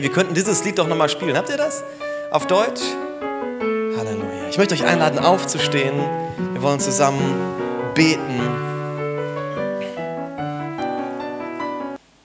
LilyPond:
<<
  \new Staff \with { instrumentName = "Grand piano" } { \time 6/8 \key b \minor \tempo 4. = 50 << { fis'8 gis'8 a'8 b'8 cis''8 d''8 | cis''8 fis'8 gis'8 a'4. | d''8 cis''8 b'2 | ais'16 fis'16 ais'16 b'16 ais'16 g'16 fis'8. a'16 b'16 cis''16 |
\key g \lydian d''8 e''8 fis''8 g''8 a''8 b''8 | } \\ { r8 e'8 d'2 | cis'16 b16 cis'16 d'16 cis'16 b16 a8. cis'16 d'16 e'16 | b2. | cis'4. d'4. |
b8. cis'16 d'16 e'16 d'16 cis'16 d'16 e'16 d'16 cis'16 | } >> }
  \new Staff \with { instrumentName = "Grand piano" } { \clef bass \time 6/8 \key b \minor r2. | r2. | b,8 cis8 d8 e8 fis8 g8 | fis8 b,8 cis8 d4. |
\key g \lydian g8 e8 d8 b,4. | }
>>